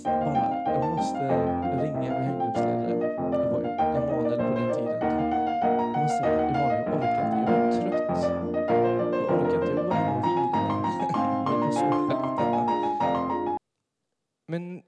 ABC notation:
X:1
M:2/4
L:1/16
Q:1/4=97
K:Bb
V:1 name="Upright piano"
[ceg] f g f [ceg] a g f | [Ace] g f e2 f2 g | [Bdf]3 e2 d2 f | [Beg] d e d c c d e |
[Be_g] f g f [Beg] b g f | [_GBe] _g f e2 f2 g | [Bdf]3 e2 d2 e | [Bdf] c d c [DFB] B c d |
[K:Fdor] [fb] a b a b c' b a | [fac']2 c' b [cfa] c'2 c' | [dfb] a b a [dfb] c' b a |]
V:2 name="Upright piano" clef=bass
[E,,E,]2 [G,CE]2 [E,,E,]2 [G,CE]2 | [F,,,F,,]2 [F,A,C]2 [C,,C,]2 [F,A,C]2 | [B,,,B,,]2 [F,B,D]2 [F,,,F,,]2 [F,B,D]2 | [E,,E,]2 [E,B,E]2 [B,,,B,,]2 [E,B,E]2 |
[E,,E,]2 [E,B,E]2 [B,,,B,,]2 [E,B,E]2 | [E,,E,]2 [E,B,E]2 [B,,,B,,]2 [A,,,A,,]2 | [B,,,B,,]2 [F,B,D]2 [F,,,F,,]2 [F,B,D]2 | [B,,,B,,]2 [F,B,D]2 [F,,,F,,]2 [F,B,D]2 |
[K:Fdor] [A,,,A,,]2 [F,CF]2 [A,,,A,,]2 [F,CF]2 | [A,,C]2 [B,,D]2 [D,F]2 [C,E]2 | [B,,,B,,]2 [A,DF]2 [F,,,F,,]2 [A,DF]2 |]